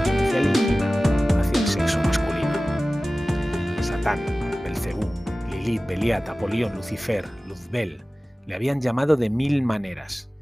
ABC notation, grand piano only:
X:1
M:4/4
L:1/16
Q:"Swing 16ths" 1/4=121
K:Dm
V:1 name="Grand piano"
[B,DG]3 z [B,DG]4 [A,DEF]6 z2 | [D,F,A,F]2 z [D,F,A,D]4- [D,F,A,D] z2 [D,F,A,F]4 [D,F,B,F]2- | [D,F,B,F]2 z [D,F,B,F]4- [D,F,B,F] z2 [D,F,B,F]4- [D,F,B,F] z | [C,F,A,E]2 z [C,F,A,E]4- [C,F,A,E] z2 [C,F,A,G]4- [C,F,A,G] z |
[D,G,B,G]2 z [D,G,B,G]4- [D,G,B,G] z2 [D,G,B,G]4- [D,G,B,G] z |]